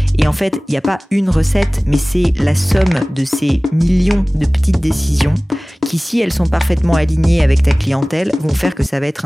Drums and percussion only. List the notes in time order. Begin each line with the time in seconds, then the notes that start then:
0.07 cabasa
0.22 finger snap, kick, closed hi-hat, cabasa
0.38 closed hi-hat, cabasa
0.53 closed hi-hat, percussion blips
0.70 cabasa
0.85 closed hi-hat, percussion blips, cabasa
1.00 closed hi-hat, cabasa
1.17 cabasa
1.32 cabasa
1.47 closed hi-hat, cabasa
1.62 finger snap, closed hi-hat, cabasa
1.78 kick, closed hi-hat, cabasa
1.94 percussion blips, cabasa
2.09 closed hi-hat, cabasa
2.24 kick, closed hi-hat, cabasa
2.40 closed hi-hat, cabasa
2.57 cabasa
2.71 finger snap, kick, closed hi-hat, cabasa
2.77 finger snap
2.81 finger snap
2.86 finger snap, closed hi-hat, cabasa
2.91 finger snap
2.97 finger snap
3.02 closed hi-hat, percussion blips, cabasa
3.18 cabasa
3.33 closed hi-hat, percussion blips, cabasa
3.49 kick, closed hi-hat, cabasa
3.64 percussion blips, cabasa
3.81 cabasa
3.87 closed hi-hat
3.96 cabasa
4.11 finger snap, closed hi-hat, cabasa
4.27 closed hi-hat, cabasa
4.32 cabasa
4.36 cabasa
4.39 cabasa
4.43 cabasa
4.51 cabasa
4.55 closed hi-hat, cabasa
4.59 cabasa
4.74 kick, closed hi-hat, cabasa
4.90 cabasa
5.06 cabasa
5.21 finger snap, kick, closed hi-hat, cabasa
5.36 closed hi-hat, cabasa
5.52 closed hi-hat, percussion blips
5.68 cabasa
5.83 closed hi-hat, percussion blips, cabasa
5.98 closed hi-hat, cabasa
6.15 cabasa
6.30 cabasa
6.45 closed hi-hat, cabasa
6.61 finger snap, closed hi-hat, cabasa
6.77 kick, closed hi-hat, cabasa
6.83 cabasa
6.88 cabasa
6.92 percussion blips, cabasa
7.04 cabasa
7.09 closed hi-hat, cabasa
7.24 kick, closed hi-hat, cabasa
7.40 closed hi-hat, cabasa
7.56 cabasa
7.71 finger snap, kick, closed hi-hat, cabasa
7.77 cabasa
7.82 cabasa
7.87 closed hi-hat, cabasa
8.02 closed hi-hat, percussion blips, cabasa
8.19 cabasa
8.24 cabasa
8.30 closed hi-hat, percussion blips, cabasa
8.34 cabasa
8.40 cabasa
8.45 cabasa
8.49 kick, closed hi-hat, cabasa
8.51 closed hi-hat
8.54 closed hi-hat
8.56 closed hi-hat
8.58 closed hi-hat
8.60 closed hi-hat
8.62 closed hi-hat
8.65 closed hi-hat, percussion blips, cabasa
8.81 cabasa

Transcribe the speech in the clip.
Et en fait, il n'y a pas une recette, mais c'est la somme de ces millions de petites décisions qui, si elles sont parfaitement alignées avec ta clientèle, vont faire que ça va être